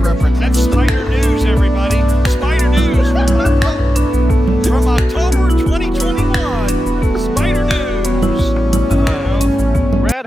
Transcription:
Already playing: sub bass A1, analog synth pad A3 C#4
0.04 marimba B4, cabasa
0.20 sub bass B1, analog synth pad A3 B3 D4, marimba B3, kick, cabasa
0.38 darbuka ka, darbuka tek
0.54 marimba E4, soft synth lead B4, closed hi-hat, cabasa
0.72 sub bass B1, marimba D4, darbuka ka, darbuka dum, cabasa
0.88 soft synth lead A4, finger snap, kick, cabasa
1.06 sub bass B1, marimba B4, darbuka tek, darbuka dum
1.23 marimba D4, closed hi-hat, cabasa
1.41 sub bass B1, marimba B3, darbuka tek, cabasa
1.57 marimba B3, soft synth lead D5, kick, cabasa
1.90 sub bass B1, closed hi-hat, darbuka ka, darbuka dum, cabasa
2.09 cabasa
2.25 marimba F#4, soft synth lead B4, finger snap, kick, cabasa
2.42 sub bass B1, marimba F#4
2.59 marimba B3, closed hi-hat, darbuka ka, cabasa
2.77 marimba E4, low conga, cabasa
2.93 sub bass B1, marimba B3, soft synth lead C#5, kick, cabasa
3.10 darbuka ka, darbuka tek
3.27 marimba E4, closed hi-hat, low conga, cabasa
3.45 sub bass B1, marimba D4, darbuka ka, darbuka dum, cabasa
3.62 finger snap, kick, cabasa
3.79 sub bass B1, marimba B4, darbuka tek, darbuka dum
3.95 marimba D4, soft synth lead B4, closed hi-hat, cabasa
4.13 sub bass B1, marimba B3, cabasa
4.29 marimba B3, soft synth lead A4, kick, darbuka dum, cabasa
4.48 low conga
4.64 sub bass B1, closed hi-hat, cabasa
4.82 darbuka tek, cabasa
4.98 marimba F#4, finger snap, kick, cabasa
5.15 sub bass B1, marimba F#4, darbuka ka
5.32 marimba B3, closed hi-hat, cabasa
5.50 marimba E4, cabasa
5.66 sub bass E1, analog synth pad E3 G3 F#4, marimba B3, kick, cabasa
5.84 darbuka ka, darbuka tek
5.93 soft synth lead C#5
6.00 marimba E4, soft synth lead B4, closed hi-hat, cabasa
6.18 sub bass E1, marimba D4, darbuka ka, darbuka dum, cabasa
6.34 finger snap, kick, cabasa
6.52 sub bass E1, marimba B4, darbuka tek, darbuka dum
6.68 marimba D4, closed hi-hat, cabasa
6.86 sub bass E1, marimba B3, darbuka tek, cabasa
7.02 marimba B3, soft synth lead A4, kick, cabasa
7.36 sub bass E1, soft synth lead D5, closed hi-hat, darbuka ka, darbuka dum, cabasa
7.55 cabasa
7.70 marimba F#4, finger snap, kick, cabasa
7.88 sub bass E1, marimba F#4
8.05 marimba B3, soft synth lead C#5, closed hi-hat, darbuka ka, cabasa
8.22 marimba E4, low conga, cabasa
8.39 sub bass A1, analog synth pad A3 C#4, marimba B3, kick, cabasa
8.56 darbuka ka, darbuka tek
8.73 marimba E4, closed hi-hat, low conga, cabasa
8.91 sub bass A1, marimba C#4, darbuka ka, darbuka dum, cabasa
9.07 finger snap, kick, darbuka tek, cabasa
9.25 sub bass A1, marimba B4, darbuka tek, darbuka dum
9.41 marimba C#4, closed hi-hat, cabasa
9.59 sub bass A1, marimba B3, darbuka tek, cabasa
9.75 marimba B3, kick, darbuka dum, cabasa
9.93 low conga

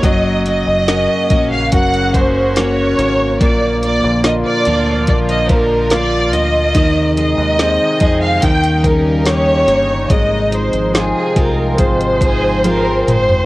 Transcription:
Already playing: steel-string acoustic guitar A#3 D#4 G4
0.02 fingered electric bass F#1, steel-string acoustic guitar F#2, analog synth pad C#3 F#3 A#3 F#4, grand piano F#3, violin section D#5, kick, closed hi-hat
0.46 steel-string acoustic guitar A#3, violin section D#5, closed hi-hat
0.67 fingered electric bass F#1
0.87 grand piano C#4 F#4 A#4, steel-string acoustic guitar C#4, snare, closed hi-hat
1.30 fingered electric bass A#1, steel-string acoustic guitar A#3 C#4 F#4, kick, closed hi-hat
1.52 violin section F5
1.72 fingered electric bass F#1, steel-string acoustic guitar A#3, grand piano C#4 F#4 A#4, violin section F#5, kick, closed hi-hat
1.94 closed hi-hat
2.14 steel-string acoustic guitar C#4, violin section C5, kick, closed hi-hat
2.56 steel-string acoustic guitar A#3 C#4 F#4, grand piano C#4 F#4 A#4, violin section C#5, snare, closed hi-hat
2.99 fingered electric bass G#1, steel-string acoustic guitar A#3, snare, closed hi-hat
3.40 fingered electric bass A#1, steel-string acoustic guitar A#2, analog synth pad D3 F3 F4, grand piano A#3, violin section D5, kick, closed hi-hat
3.82 steel-string acoustic guitar A#3, violin section D5, closed hi-hat
4.04 fingered electric bass A#1
4.24 steel-string acoustic guitar D4, grand piano F4 A#4 D5, violin section D#5, snare, closed hi-hat
4.46 violin section D5
4.65 fingered electric bass D2, steel-string acoustic guitar A#3 D4 F4, closed hi-hat
5.07 fingered electric bass A#1, steel-string acoustic guitar A#3, grand piano F4 A#4 D5, violin section D5, kick, closed hi-hat
5.29 violin section D#5, closed hi-hat
5.49 steel-string acoustic guitar D4, violin section A#4, kick, closed hi-hat
5.90 steel-string acoustic guitar A#3 F4, grand piano F4 A#4 F5, violin section D5, snare, closed hi-hat
6.33 fingered electric bass D2, steel-string acoustic guitar A#3, violin section D#5, snare, closed hi-hat
6.75 fingered electric bass D#2, analog synth pad C3 D#3 G#3 D#4, grand piano D#3, steel-string acoustic guitar D#3, kick, closed hi-hat
7.17 steel-string acoustic guitar G#3, violin section D#5, closed hi-hat
7.38 fingered electric bass D#2
7.59 steel-string acoustic guitar C4, grand piano D#4 G#4 C5, snare, closed hi-hat
8.00 fingered electric bass F2, steel-string acoustic guitar G#3 C4 G#4, kick, closed hi-hat
8.23 violin section F5
8.42 fingered electric bass D#2, analog synth pad C#3 G3 A#3, steel-string acoustic guitar D#3, grand piano D#3, violin section G5, kick, closed hi-hat
8.64 closed hi-hat
8.84 steel-string acoustic guitar C#4, violin section A#4, kick, closed hi-hat
9.25 steel-string acoustic guitar A#3 C#4 G4, grand piano C#4 D#4 G4, violin section C#5, snare, closed hi-hat
9.68 fingered electric bass G1, steel-string acoustic guitar A#3, snare, closed hi-hat
10.10 fingered electric bass G#1, analog synth pad C3 F3 G#3, grand piano G#3, violin section D#5, kick, closed hi-hat
10.52 steel-string acoustic guitar G#3, violin section C5, closed hi-hat
10.73 fingered electric bass G#1, closed hi-hat
10.94 steel-string acoustic guitar C4, grand piano F4 G#4 C5, violin section G#4, snare, closed hi-hat
11.36 fingered electric bass C2, steel-string acoustic guitar G#3 C4 F4, violin section A#4, kick, closed hi-hat
11.77 fingered electric bass G#1, steel-string acoustic guitar G#3, grand piano F4 G#4 C5, violin section C5, kick, closed hi-hat
12.01 closed hi-hat
12.21 steel-string acoustic guitar C4, violin section G#4, kick, closed hi-hat
12.64 steel-string acoustic guitar G#3 C4 F4, grand piano F4 G#4 C5, violin section A#4, closed hi-hat, high tom
13.07 fingered electric bass G1, steel-string acoustic guitar G#3, violin section C5, closed hi-hat, mid tom
13.29 floor tom

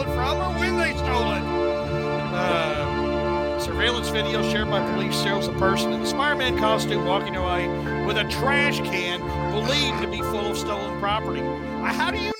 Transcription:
Already playing: violin section D6 E6
0.04 double bass section D2, cello section D3, viola section F4, violin section A4 D5
0.50 viola section F4, violin section A4 D5
0.95 double bass section D2, cello section D3, viola section F4, violin section A4 D5 F6
1.42 viola section F4, violin section A4 D5
1.86 double bass section D2, cello section D3, viola section F4, violin section A4 D5
2.32 viola section F4, violin section A4 D5
2.78 double bass section D2, cello section D3, viola section F4, violin section A4 D5
3.23 viola section F4, violin section A4 D5
3.69 double bass section D2, cello section D3, viola section F4, violin section A4 D5
4.16 viola section F4, violin section A4 D5
4.62 double bass section D2, cello section D3, viola section F4, violin section A4 D5
5.08 viola section F4, violin section A4 D5
5.54 double bass section D2, cello section D3, viola section F4, violin section A4 D5
6.00 viola section F4, violin section A4 D5
6.46 double bass section D2, cello section D3, viola section F4, violin section A4 C5 A5 C6
6.92 viola section F4, violin section A4 C5
7.38 double bass section D2, cello section D3, viola section F4, violin section A4 C5
7.84 viola section F4, violin section A4 C5, felt piano G6
8.30 double bass section D2, cello section D3, viola section F4, violin section A4 C5
8.77 viola section F4, violin section A4 C5
9.24 double bass section D2, cello section D3, viola section F4, violin section A4 C5
9.71 viola section F4, violin section A4 C5
10.18 double bass section D2, cello section D3, viola section F4, violin section A4 C5, felt piano E6, swell
10.65 viola section F4, violin section A4 C5
11.11 double bass section D2, cello section D3, viola section F4, violin section A4 C5
11.60 viola section F4, violin section A4 C5
12.06 double bass section D2, cello section D3, viola section F4, violin section A4 C5

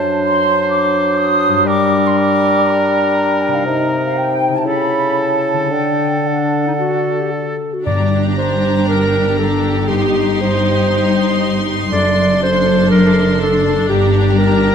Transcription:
Already playing: harp F#2 D4 A4 C5 D5, bassoon F#3, clarinet D4, oboe C5, flute section A5
0.21 flute section C6
0.70 flute section D6
1.18 flute section D#6
1.48 harp G2
1.52 harp D4
1.57 harp G4
1.61 harp A#4
1.67 bassoon G3, oboe A#4, flute section D6
2.06 flute section C6
2.17 flute section D6
2.67 flute section A#5
3.41 flute section G5
3.48 harp C3
3.52 harp D#4, flute section F5
3.56 harp G4
3.61 harp A#4
3.66 bassoon C3, clarinet D#4, flute section D#5
4.06 flute section F5
4.17 flute section G5
4.48 harp C#3
4.53 harp E4, flute section A5
4.58 harp G4
4.62 bassoon C#3, clarinet E4, harp A4
4.67 oboe A4, flute section B5
5.19 flute section A5
5.53 harp D3
5.58 harp D4
5.63 harp A4
5.71 bassoon D3, clarinet D4, flute section G5
6.25 clarinet D4, flute section F#5
6.67 clarinet D#4
6.79 clarinet F#4
7.20 clarinet G4
7.32 clarinet A4
7.74 clarinet F#4
7.86 double bass section G1, harp G2, timpani G2, cello section G2, viola section D4, violin section G4 A#5, clarinet D5
8.12 harp D4
8.38 harp A#4, clarinet C5
8.64 harp G4
8.88 harp D3, clarinet A#4
9.13 harp D4
9.38 clarinet A4, harp A#4
9.64 harp G4
9.88 harp G2, viola section D#4, clarinet G4, violin section C6
10.15 harp D#4
10.41 clarinet C5, harp C5
10.67 harp G4
10.92 harp G3
11.18 harp D#4
11.42 harp C5
11.67 harp G4
11.92 double bass section F#1, cello section F#2, harp F#2, viola section D4, violin section A4, clarinet D5
12.17 harp D4
12.42 harp C5, clarinet C5
12.67 harp A4
12.91 harp F#2, clarinet A#4
13.17 harp D4
13.41 clarinet A4, harp C5
13.65 harp A4
13.89 double bass section G1, harp G2, cello section G2, clarinet G4, violin section G4 A#5
14.16 harp D4
14.38 clarinet A#4, harp A#4
14.66 harp G4

